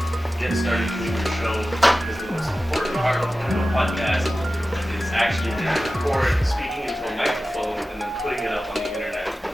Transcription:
Already playing: D#2 F#3 G#3 C#4 F#4 C#6
0.01 closed hi-hat
0.07 closed hi-hat
0.13 D#6, cross-stick, closed hi-hat
0.32 closed hi-hat
0.47 D#2 F#3 A#3 G#6, closed hi-hat
0.52 D#4 F#4
0.69 F#6
0.88 F6, closed hi-hat
1.07 D#2, closed hi-hat
1.26 D#6, snare, closed hi-hat
1.45 F6, closed hi-hat
1.54 closed hi-hat
1.63 closed hi-hat
1.73 cross-stick
1.82 closed hi-hat
2.01 G#6, closed hi-hat
2.19 F#6, closed hi-hat
2.29 D#3
2.38 F6, closed hi-hat
2.48 F#2
2.57 D#2
2.76 D#6, snare, closed hi-hat
2.85 snare
2.94 A#2 C#6, closed hi-hat
3.13 D#6, closed hi-hat
3.23 cross-stick, closed hi-hat
3.32 closed hi-hat
3.48 D#2 F#3 G#3 G#6, closed hi-hat
3.53 C#4 F#4
3.70 F#6
3.88 F6, closed hi-hat
4.07 D#2, closed hi-hat
4.26 D#6, snare, closed hi-hat
4.44 F6, closed hi-hat
4.54 closed hi-hat
4.63 closed hi-hat
4.73 cross-stick
4.82 closed hi-hat
5.01 G#6, closed hi-hat
5.19 F#6, closed hi-hat
5.29 D#2
5.38 F6, closed hi-hat
5.45 C#2, closed hi-hat
5.51 closed hi-hat
5.57 D#3
5.76 D#6, snare, closed hi-hat
5.85 snare
5.94 D#2 C#6, closed hi-hat
6.01 closed hi-hat
6.07 closed hi-hat
6.13 D#2 D#6, closed hi-hat
6.23 kick
6.32 kick, closed hi-hat
6.41 kick
6.51 G#5, closed hi-hat
6.69 F#5
6.88 F5, closed hi-hat
7.07 closed hi-hat
7.26 D#5, snare, closed hi-hat
7.45 F5, closed hi-hat
7.54 closed hi-hat
7.63 closed hi-hat
7.82 closed hi-hat
8.01 G#5, closed hi-hat
8.19 F#5, closed hi-hat
8.38 F5, closed hi-hat
8.76 D#5, snare, closed hi-hat
8.85 snare
8.94 C#5, closed hi-hat
9.13 D#5, closed hi-hat

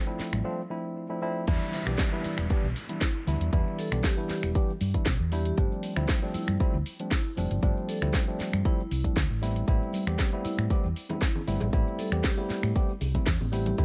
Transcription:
0.06 F3 A3 C4 D4 E4, tambourine
0.19 muted fingered electric bass stroke, snare, open hi-hat, tambourine
0.32 A1, finger snap, closed hi-hat, tambourine, high conga
0.44 F3 A3 C4 D4 F4
0.70 F3 A3 C4 D4 E4
1.09 F3 A3 C4 D4 E4
1.21 F3 A3 C4 D4 E4
1.47 E2 E3 G3 B3 D4 E4, kick, closed hi-hat, crash, downlifter, shaker
1.62 shaker
1.73 open hi-hat, shaker
1.86 B1 E3 G3 B3 D4 G4, finger snap, closed hi-hat, shaker
1.98 kick, snare, closed hi-hat, shaker
2.12 E3 G3 B3 D4 E4, shaker
2.24 E4, muted fingered electric bass stroke, open hi-hat, shaker
2.38 E1, finger snap, closed hi-hat, shaker
2.50 E3 G3 B3 D4 G4, kick, closed hi-hat, shaker
2.64 B1, shaker
2.76 open hi-hat, shaker
2.89 E3 G3 B3 D4 E4, closed hi-hat, shaker
3.01 E4, kick, snare, closed hi-hat, shaker
3.16 shaker
3.27 D2 E3 G3 B3 D4 E4, open hi-hat, shaker
3.40 E2, closed hi-hat, shaker
3.52 E2 E3 G3 B3 D4 E4, kick, closed hi-hat, shaker
3.67 shaker
3.78 A4, open hi-hat, shaker
3.91 B1 E3 G3 B3 D4 G4, finger snap, closed hi-hat, shaker
4.04 G4, kick, snare, closed hi-hat, shaker
4.17 E3 G3 B3 D4 E4 G4, shaker
4.29 G4, muted fingered electric bass stroke, snare, open hi-hat, shaker
4.43 E1, finger snap, closed hi-hat, shaker
4.55 E3 G3 B3 D4 G4, kick, closed hi-hat, shaker
4.70 shaker
4.81 G2, open hi-hat, shaker
4.94 E3 G3 B3 D4 E4, muted fingered electric bass stroke, kick, closed hi-hat, shaker
5.06 B1, kick, snare, closed hi-hat, shaker
5.20 E2, shaker
5.32 E3 G3 B3 D4 E4 G4, open hi-hat, shaker
5.45 G4, closed hi-hat, shaker
5.57 G1 F3 G3 A3 C4 D4, kick, closed hi-hat, shaker
5.72 shaker
5.83 open hi-hat, shaker
5.96 D2 F3 G3 A3 C4 E4, finger snap, closed hi-hat, shaker
6.08 kick, snare, closed hi-hat, shaker
6.22 F3 G3 A3 C4 D4, shaker
6.34 E4, muted fingered electric bass stroke, open hi-hat, shaker
6.48 G2, finger snap, closed hi-hat, shaker
6.60 F3 G3 A3 C4 E4, muted fingered electric bass stroke, kick, closed hi-hat, shaker
6.74 D2, shaker
6.86 open hi-hat, shaker
6.99 F3 G3 A3 C4 D4, closed hi-hat, shaker
7.11 E4, kick, snare, closed hi-hat, shaker
7.26 shaker
7.37 F1 F3 G3 A3 C4 D4, open hi-hat, shaker
7.51 G1, closed hi-hat, shaker
7.63 G1 F3 G3 A3 C4 D4, kick, closed hi-hat, shaker
7.77 shaker
7.89 A4, open hi-hat, shaker
8.01 D2 F3 G3 A3 C4 E4, finger snap, closed hi-hat, shaker
8.14 kick, snare, closed hi-hat, shaker
8.27 F3 G3 A3 C4 D4, shaker
8.40 muted fingered electric bass stroke, snare, open hi-hat, shaker
8.53 G2, finger snap, closed hi-hat, shaker
8.65 F3 G3 A3 C4 E4, kick, closed hi-hat, shaker
8.80 shaker
8.91 C2, open hi-hat, shaker
9.04 F3 G3 A3 C4 D4, kick, closed hi-hat, shaker
9.17 D2, kick, snare, closed hi-hat, shaker
9.30 A1, shaker
9.42 G3 A3 B3 C4 E4, open hi-hat, shaker
9.56 closed hi-hat, shaker
9.67 A1 G3 A3 B3 C4 E4, kick, closed hi-hat, tambourine, shaker
9.82 shaker
9.93 open hi-hat, tambourine, high conga, shaker
10.07 E2 G3 A3 B3 C4 G4, finger snap, closed hi-hat, tambourine, shaker
10.19 kick, snare, closed hi-hat, tambourine, shaker
10.32 G3 A3 B3 C4 E4, shaker
10.44 E4, muted fingered electric bass stroke, open hi-hat, tambourine, shaker
10.58 A2, finger snap, closed hi-hat, tambourine, shaker
10.70 G3 A3 B3 C4 G4, kick, closed hi-hat, tambourine, shaker
10.84 E2, tambourine, shaker
10.96 open hi-hat, tambourine, shaker
11.09 G3 A3 B3 C4 E4, closed hi-hat, tambourine, high bongo, low conga, shaker
11.21 E4, kick, snare, closed hi-hat, tambourine, shaker
11.35 tambourine, high bongo, low conga, shaker
11.47 G1 G3 A3 B3 C4 E4, open hi-hat, tambourine, shaker
11.60 A1, closed hi-hat, tambourine, high bongo, high conga, low conga, shaker
11.73 A1 G3 A3 B3 C4 E4, kick, closed hi-hat, tambourine, shaker
11.87 shaker
11.98 A4, open hi-hat, tambourine, high conga, shaker
12.12 E2 G3 A3 B3 C4 G4, finger snap, closed hi-hat, tambourine, shaker
12.24 G4, kick, snare, closed hi-hat, tambourine, shaker
12.37 G3 A3 B3 C4 E4 G4, high bongo, shaker
12.50 G4, muted fingered electric bass stroke, snare, open hi-hat, tambourine, shaker
12.63 A2, finger snap, closed hi-hat, tambourine, shaker
12.75 G3 A3 B3 C4 G4, kick, closed hi-hat, tambourine, shaker
12.89 tambourine, shaker
13.01 C2, open hi-hat, tambourine, high bongo, shaker
13.14 G3 A3 B3 C4 E4, kick, closed hi-hat, tambourine, low conga, shaker
13.26 E2, kick, snare, closed hi-hat, tambourine, shaker
13.41 A1, tambourine, low conga, shaker
13.52 G3 A3 B3 C4 E4 G4, open hi-hat, tambourine, shaker
13.66 G4, closed hi-hat, tambourine, high conga, low conga, shaker
13.77 D2 F3 A3 C4 D4 E4, kick, closed hi-hat, tambourine, shaker

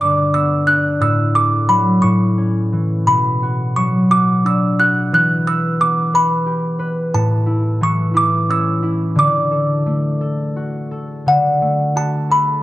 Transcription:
Already playing: G2 D3 B3
0.00 D4 D6
0.34 B3 E6
0.67 D4 F#6
1.00 A2 E6
1.34 A4 D6
1.68 F#3 B5
2.02 A2 C#6
2.38 C#4
2.72 E3
3.06 B2 B5
3.43 F#4
3.77 F#3 C#6
4.11 F#4 D6
4.45 D4 E6
4.79 F#4 F#6
5.12 E3 F#6
5.47 B4 E6
5.80 B3 D6
6.14 B4 B5
6.46 G4
6.79 B4
7.14 A2 A5
7.46 E4
7.81 E3 C#6
8.14 E4 D6
8.49 C#4 E6
8.83 E4
9.15 D3 D6
9.51 A4
9.86 A3
10.21 A4
10.56 F#4
10.91 A4
11.26 D3 F#5
11.61 A3
11.96 F#4 A5
12.30 A4 B5

